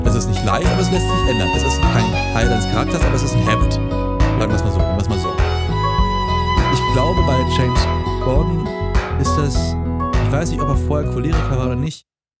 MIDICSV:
0, 0, Header, 1, 8, 480
1, 0, Start_track
1, 0, Tempo, 593472
1, 42, Time_signature, 4, 2, 24, 8
1, 9595, End_track
2, 0, Start_track
2, 0, Title_t, "Violin"
2, 0, Program_c, 0, 40
2, 288, Note_on_c, 0, 78, 90
2, 395, Note_off_c, 0, 78, 0
2, 530, Note_on_c, 0, 78, 102
2, 766, Note_on_c, 0, 82, 118
2, 778, Note_off_c, 0, 78, 0
2, 1720, Note_off_c, 0, 82, 0
2, 1725, Note_on_c, 0, 80, 97
2, 1946, Note_off_c, 0, 80, 0
2, 1966, Note_on_c, 0, 78, 101
2, 2298, Note_off_c, 0, 78, 0
2, 2328, Note_on_c, 0, 75, 80
2, 3251, Note_off_c, 0, 75, 0
2, 4134, Note_on_c, 0, 78, 86
2, 4350, Note_off_c, 0, 78, 0
2, 4373, Note_on_c, 0, 78, 98
2, 4590, Note_off_c, 0, 78, 0
2, 4614, Note_on_c, 0, 83, 110
2, 7214, Note_off_c, 0, 83, 0
2, 9595, End_track
3, 0, Start_track
3, 0, Title_t, "Mandolin"
3, 0, Program_c, 1, 25
3, 43, Note_on_c, 1, 75, 99
3, 157, Note_off_c, 1, 75, 0
3, 401, Note_on_c, 1, 73, 78
3, 519, Note_off_c, 1, 73, 0
3, 519, Note_on_c, 1, 75, 67
3, 634, Note_off_c, 1, 75, 0
3, 880, Note_on_c, 1, 73, 72
3, 995, Note_off_c, 1, 73, 0
3, 1240, Note_on_c, 1, 75, 75
3, 1469, Note_off_c, 1, 75, 0
3, 1718, Note_on_c, 1, 75, 79
3, 1833, Note_off_c, 1, 75, 0
3, 1958, Note_on_c, 1, 78, 104
3, 2073, Note_off_c, 1, 78, 0
3, 2322, Note_on_c, 1, 73, 77
3, 2435, Note_off_c, 1, 73, 0
3, 2439, Note_on_c, 1, 75, 76
3, 2554, Note_off_c, 1, 75, 0
3, 2801, Note_on_c, 1, 73, 80
3, 2915, Note_off_c, 1, 73, 0
3, 3161, Note_on_c, 1, 75, 70
3, 3388, Note_off_c, 1, 75, 0
3, 3637, Note_on_c, 1, 71, 89
3, 3753, Note_off_c, 1, 71, 0
3, 3877, Note_on_c, 1, 76, 99
3, 3992, Note_off_c, 1, 76, 0
3, 4236, Note_on_c, 1, 73, 76
3, 4352, Note_off_c, 1, 73, 0
3, 4356, Note_on_c, 1, 75, 72
3, 4472, Note_off_c, 1, 75, 0
3, 4716, Note_on_c, 1, 73, 74
3, 4832, Note_off_c, 1, 73, 0
3, 5077, Note_on_c, 1, 75, 75
3, 5306, Note_off_c, 1, 75, 0
3, 5561, Note_on_c, 1, 75, 77
3, 5674, Note_off_c, 1, 75, 0
3, 5800, Note_on_c, 1, 76, 100
3, 5914, Note_off_c, 1, 76, 0
3, 6161, Note_on_c, 1, 75, 80
3, 6274, Note_off_c, 1, 75, 0
3, 6280, Note_on_c, 1, 76, 76
3, 6393, Note_off_c, 1, 76, 0
3, 6641, Note_on_c, 1, 75, 82
3, 6754, Note_off_c, 1, 75, 0
3, 7001, Note_on_c, 1, 76, 68
3, 7228, Note_off_c, 1, 76, 0
3, 7484, Note_on_c, 1, 73, 83
3, 7596, Note_off_c, 1, 73, 0
3, 7723, Note_on_c, 1, 76, 85
3, 7835, Note_off_c, 1, 76, 0
3, 8086, Note_on_c, 1, 73, 70
3, 8200, Note_off_c, 1, 73, 0
3, 8200, Note_on_c, 1, 75, 64
3, 8314, Note_off_c, 1, 75, 0
3, 8562, Note_on_c, 1, 73, 69
3, 8675, Note_off_c, 1, 73, 0
3, 8920, Note_on_c, 1, 75, 66
3, 9149, Note_off_c, 1, 75, 0
3, 9401, Note_on_c, 1, 75, 71
3, 9516, Note_off_c, 1, 75, 0
3, 9595, End_track
4, 0, Start_track
4, 0, Title_t, "Steel-string acoustic guitar"
4, 0, Program_c, 2, 25
4, 0, Note_on_c, 2, 59, 61
4, 0, Note_on_c, 2, 64, 62
4, 0, Note_on_c, 2, 68, 65
4, 50, Note_on_c, 2, 54, 81
4, 92, Note_off_c, 2, 68, 0
4, 94, Note_off_c, 2, 64, 0
4, 95, Note_off_c, 2, 59, 0
4, 288, Note_on_c, 2, 66, 60
4, 526, Note_on_c, 2, 70, 66
4, 764, Note_off_c, 2, 66, 0
4, 767, Note_on_c, 2, 66, 59
4, 1008, Note_on_c, 2, 61, 67
4, 1238, Note_off_c, 2, 70, 0
4, 1248, Note_on_c, 2, 70, 70
4, 1481, Note_off_c, 2, 66, 0
4, 1484, Note_on_c, 2, 64, 65
4, 1605, Note_off_c, 2, 64, 0
4, 1605, Note_on_c, 2, 66, 52
4, 1719, Note_off_c, 2, 61, 0
4, 1722, Note_on_c, 2, 61, 65
4, 1957, Note_off_c, 2, 54, 0
4, 1961, Note_on_c, 2, 54, 86
4, 2011, Note_off_c, 2, 66, 0
4, 2012, Note_off_c, 2, 70, 0
4, 2198, Note_on_c, 2, 63, 62
4, 2223, Note_off_c, 2, 61, 0
4, 2437, Note_on_c, 2, 71, 71
4, 2674, Note_off_c, 2, 63, 0
4, 2683, Note_on_c, 2, 63, 60
4, 2928, Note_on_c, 2, 61, 73
4, 3164, Note_off_c, 2, 71, 0
4, 3168, Note_on_c, 2, 71, 73
4, 3393, Note_off_c, 2, 63, 0
4, 3403, Note_on_c, 2, 63, 69
4, 3647, Note_on_c, 2, 52, 88
4, 3689, Note_off_c, 2, 63, 0
4, 3692, Note_off_c, 2, 61, 0
4, 3880, Note_off_c, 2, 52, 0
4, 3883, Note_on_c, 2, 52, 89
4, 3907, Note_off_c, 2, 54, 0
4, 4124, Note_on_c, 2, 66, 64
4, 4366, Note_off_c, 2, 71, 0
4, 4369, Note_on_c, 2, 68, 69
4, 4601, Note_off_c, 2, 66, 0
4, 4605, Note_on_c, 2, 66, 61
4, 4842, Note_on_c, 2, 54, 68
4, 5078, Note_off_c, 2, 68, 0
4, 5081, Note_on_c, 2, 68, 66
4, 5318, Note_off_c, 2, 66, 0
4, 5321, Note_on_c, 2, 64, 63
4, 5440, Note_off_c, 2, 64, 0
4, 5440, Note_on_c, 2, 66, 54
4, 5557, Note_on_c, 2, 59, 65
4, 5791, Note_off_c, 2, 52, 0
4, 5794, Note_on_c, 2, 52, 84
4, 6030, Note_off_c, 2, 66, 0
4, 6039, Note_on_c, 2, 66, 62
4, 6277, Note_off_c, 2, 68, 0
4, 6280, Note_on_c, 2, 68, 66
4, 6520, Note_off_c, 2, 66, 0
4, 6524, Note_on_c, 2, 66, 64
4, 6760, Note_off_c, 2, 54, 0
4, 6763, Note_on_c, 2, 54, 70
4, 6998, Note_off_c, 2, 68, 0
4, 7001, Note_on_c, 2, 68, 67
4, 7242, Note_off_c, 2, 66, 0
4, 7245, Note_on_c, 2, 66, 68
4, 7479, Note_off_c, 2, 59, 0
4, 7482, Note_on_c, 2, 59, 63
4, 7725, Note_off_c, 2, 52, 0
4, 7729, Note_on_c, 2, 52, 78
4, 7730, Note_off_c, 2, 68, 0
4, 7733, Note_on_c, 2, 68, 68
4, 7964, Note_off_c, 2, 59, 0
4, 7967, Note_on_c, 2, 59, 56
4, 8206, Note_off_c, 2, 66, 0
4, 8210, Note_on_c, 2, 66, 57
4, 8447, Note_off_c, 2, 59, 0
4, 8451, Note_on_c, 2, 59, 54
4, 8688, Note_off_c, 2, 66, 0
4, 8692, Note_on_c, 2, 66, 53
4, 8927, Note_off_c, 2, 59, 0
4, 8931, Note_on_c, 2, 59, 59
4, 9165, Note_off_c, 2, 66, 0
4, 9168, Note_on_c, 2, 66, 57
4, 9406, Note_off_c, 2, 59, 0
4, 9409, Note_on_c, 2, 59, 56
4, 9594, Note_off_c, 2, 54, 0
4, 9595, Note_off_c, 2, 52, 0
4, 9595, Note_off_c, 2, 59, 0
4, 9595, Note_off_c, 2, 66, 0
4, 9595, Note_off_c, 2, 68, 0
4, 9595, End_track
5, 0, Start_track
5, 0, Title_t, "String section"
5, 0, Program_c, 3, 48
5, 46, Note_on_c, 3, 58, 81
5, 46, Note_on_c, 3, 61, 75
5, 47, Note_on_c, 3, 66, 90
5, 1943, Note_off_c, 3, 58, 0
5, 1944, Note_off_c, 3, 66, 0
5, 1963, Note_on_c, 3, 63, 96
5, 1965, Note_on_c, 3, 59, 86
5, 3609, Note_off_c, 3, 61, 0
5, 3624, Note_off_c, 3, 63, 0
5, 3635, Note_on_c, 3, 52, 81
5, 3637, Note_on_c, 3, 66, 68
5, 3639, Note_on_c, 3, 68, 84
5, 5538, Note_off_c, 3, 66, 0
5, 5560, Note_on_c, 3, 64, 73
5, 7685, Note_off_c, 3, 52, 0
5, 7687, Note_off_c, 3, 68, 0
5, 7690, Note_off_c, 3, 59, 0
5, 7698, Note_off_c, 3, 64, 0
5, 9595, End_track
6, 0, Start_track
6, 0, Title_t, "Fingered electric bass"
6, 0, Program_c, 4, 33
6, 42, Note_on_c, 4, 30, 108
6, 436, Note_off_c, 4, 30, 0
6, 521, Note_on_c, 4, 34, 104
6, 718, Note_off_c, 4, 34, 0
6, 760, Note_on_c, 4, 32, 82
6, 1003, Note_off_c, 4, 32, 0
6, 1003, Note_on_c, 4, 30, 104
6, 1199, Note_off_c, 4, 30, 0
6, 1240, Note_on_c, 4, 37, 97
6, 1437, Note_off_c, 4, 37, 0
6, 1480, Note_on_c, 4, 34, 97
6, 1677, Note_off_c, 4, 34, 0
6, 1719, Note_on_c, 4, 30, 92
6, 1916, Note_off_c, 4, 30, 0
6, 1960, Note_on_c, 4, 30, 104
6, 2354, Note_off_c, 4, 30, 0
6, 2439, Note_on_c, 4, 32, 96
6, 2636, Note_off_c, 4, 32, 0
6, 2681, Note_on_c, 4, 34, 94
6, 2878, Note_off_c, 4, 34, 0
6, 2921, Note_on_c, 4, 32, 88
6, 3117, Note_off_c, 4, 32, 0
6, 3160, Note_on_c, 4, 30, 94
6, 3357, Note_off_c, 4, 30, 0
6, 3399, Note_on_c, 4, 32, 99
6, 3596, Note_off_c, 4, 32, 0
6, 3637, Note_on_c, 4, 28, 109
6, 4228, Note_off_c, 4, 28, 0
6, 4359, Note_on_c, 4, 28, 105
6, 4598, Note_off_c, 4, 28, 0
6, 4598, Note_on_c, 4, 32, 97
6, 4795, Note_off_c, 4, 32, 0
6, 4839, Note_on_c, 4, 30, 100
6, 5036, Note_off_c, 4, 30, 0
6, 5075, Note_on_c, 4, 28, 96
6, 5273, Note_off_c, 4, 28, 0
6, 5319, Note_on_c, 4, 35, 95
6, 5516, Note_off_c, 4, 35, 0
6, 5558, Note_on_c, 4, 32, 87
6, 5755, Note_off_c, 4, 32, 0
6, 5800, Note_on_c, 4, 28, 111
6, 6193, Note_off_c, 4, 28, 0
6, 6278, Note_on_c, 4, 28, 108
6, 6475, Note_off_c, 4, 28, 0
6, 6519, Note_on_c, 4, 30, 88
6, 6760, Note_off_c, 4, 30, 0
6, 6760, Note_on_c, 4, 32, 100
6, 6956, Note_off_c, 4, 32, 0
6, 7122, Note_on_c, 4, 30, 81
6, 7220, Note_off_c, 4, 30, 0
6, 7362, Note_on_c, 4, 28, 89
6, 7459, Note_off_c, 4, 28, 0
6, 7482, Note_on_c, 4, 28, 89
6, 7579, Note_off_c, 4, 28, 0
6, 7602, Note_on_c, 4, 30, 92
6, 7699, Note_off_c, 4, 30, 0
6, 7724, Note_on_c, 4, 28, 91
6, 8116, Note_off_c, 4, 28, 0
6, 8202, Note_on_c, 4, 32, 97
6, 8398, Note_off_c, 4, 32, 0
6, 8442, Note_on_c, 4, 30, 86
6, 8638, Note_off_c, 4, 30, 0
6, 8682, Note_on_c, 4, 28, 84
6, 8879, Note_off_c, 4, 28, 0
6, 8920, Note_on_c, 4, 35, 88
6, 9117, Note_off_c, 4, 35, 0
6, 9161, Note_on_c, 4, 32, 89
6, 9401, Note_off_c, 4, 32, 0
6, 9401, Note_on_c, 4, 28, 81
6, 9595, Note_off_c, 4, 28, 0
6, 9595, End_track
7, 0, Start_track
7, 0, Title_t, "Muted fingered electric bass strokes"
7, 7000, Note_on_c, 9, 29, 49
7, 7081, Note_off_c, 9, 29, 0
7, 9595, End_track
8, 0, Start_track
8, 0, Title_t, "Drums"
8, 42, Note_on_c, 9, 36, 107
8, 123, Note_off_c, 9, 36, 0
8, 284, Note_on_c, 9, 54, 67
8, 365, Note_off_c, 9, 54, 0
8, 522, Note_on_c, 9, 36, 113
8, 522, Note_on_c, 9, 39, 117
8, 603, Note_off_c, 9, 36, 0
8, 603, Note_off_c, 9, 39, 0
8, 762, Note_on_c, 9, 54, 61
8, 843, Note_off_c, 9, 54, 0
8, 1002, Note_on_c, 9, 36, 110
8, 1083, Note_off_c, 9, 36, 0
8, 1244, Note_on_c, 9, 54, 66
8, 1325, Note_off_c, 9, 54, 0
8, 1480, Note_on_c, 9, 36, 127
8, 1486, Note_on_c, 9, 39, 127
8, 1560, Note_off_c, 9, 36, 0
8, 1567, Note_off_c, 9, 39, 0
8, 1723, Note_on_c, 9, 54, 71
8, 1804, Note_off_c, 9, 54, 0
8, 1961, Note_on_c, 9, 36, 97
8, 2042, Note_off_c, 9, 36, 0
8, 2200, Note_on_c, 9, 54, 69
8, 2281, Note_off_c, 9, 54, 0
8, 2440, Note_on_c, 9, 36, 120
8, 2440, Note_on_c, 9, 39, 114
8, 2520, Note_off_c, 9, 36, 0
8, 2521, Note_off_c, 9, 39, 0
8, 2680, Note_on_c, 9, 54, 61
8, 2761, Note_off_c, 9, 54, 0
8, 2920, Note_on_c, 9, 36, 108
8, 3001, Note_off_c, 9, 36, 0
8, 3161, Note_on_c, 9, 54, 70
8, 3242, Note_off_c, 9, 54, 0
8, 3398, Note_on_c, 9, 36, 125
8, 3405, Note_on_c, 9, 39, 124
8, 3479, Note_off_c, 9, 36, 0
8, 3486, Note_off_c, 9, 39, 0
8, 3642, Note_on_c, 9, 54, 71
8, 3723, Note_off_c, 9, 54, 0
8, 3880, Note_on_c, 9, 36, 99
8, 3961, Note_off_c, 9, 36, 0
8, 4120, Note_on_c, 9, 54, 66
8, 4201, Note_off_c, 9, 54, 0
8, 4359, Note_on_c, 9, 36, 121
8, 4359, Note_on_c, 9, 39, 116
8, 4439, Note_off_c, 9, 39, 0
8, 4440, Note_off_c, 9, 36, 0
8, 4598, Note_on_c, 9, 54, 60
8, 4679, Note_off_c, 9, 54, 0
8, 4839, Note_on_c, 9, 36, 117
8, 4920, Note_off_c, 9, 36, 0
8, 5080, Note_on_c, 9, 54, 66
8, 5161, Note_off_c, 9, 54, 0
8, 5318, Note_on_c, 9, 36, 121
8, 5325, Note_on_c, 9, 39, 122
8, 5399, Note_off_c, 9, 36, 0
8, 5406, Note_off_c, 9, 39, 0
8, 5564, Note_on_c, 9, 54, 70
8, 5644, Note_off_c, 9, 54, 0
8, 5801, Note_on_c, 9, 36, 103
8, 5882, Note_off_c, 9, 36, 0
8, 6041, Note_on_c, 9, 54, 71
8, 6122, Note_off_c, 9, 54, 0
8, 6279, Note_on_c, 9, 36, 125
8, 6280, Note_on_c, 9, 39, 116
8, 6360, Note_off_c, 9, 36, 0
8, 6360, Note_off_c, 9, 39, 0
8, 6517, Note_on_c, 9, 54, 61
8, 6598, Note_off_c, 9, 54, 0
8, 6761, Note_on_c, 9, 36, 111
8, 6841, Note_off_c, 9, 36, 0
8, 7000, Note_on_c, 9, 54, 74
8, 7081, Note_off_c, 9, 54, 0
8, 7239, Note_on_c, 9, 36, 126
8, 7244, Note_on_c, 9, 39, 127
8, 7320, Note_off_c, 9, 36, 0
8, 7325, Note_off_c, 9, 39, 0
8, 7486, Note_on_c, 9, 54, 72
8, 7566, Note_off_c, 9, 54, 0
8, 7723, Note_on_c, 9, 36, 97
8, 7804, Note_off_c, 9, 36, 0
8, 8202, Note_on_c, 9, 36, 107
8, 8203, Note_on_c, 9, 39, 104
8, 8283, Note_off_c, 9, 36, 0
8, 8284, Note_off_c, 9, 39, 0
8, 8683, Note_on_c, 9, 36, 106
8, 8764, Note_off_c, 9, 36, 0
8, 9161, Note_on_c, 9, 36, 110
8, 9168, Note_on_c, 9, 39, 107
8, 9242, Note_off_c, 9, 36, 0
8, 9249, Note_off_c, 9, 39, 0
8, 9595, End_track
0, 0, End_of_file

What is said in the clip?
Es ist nicht leicht, aber es lässt sich ändern. Es ist kein Teil deines Charakters, aber es ist ein Habit. Sagen wir es mal so, nennen wir es mal so. Und ich glaube, bei James Gordon ist das, ich weiß nicht, ob er vorher ein Choleriker war oder nicht,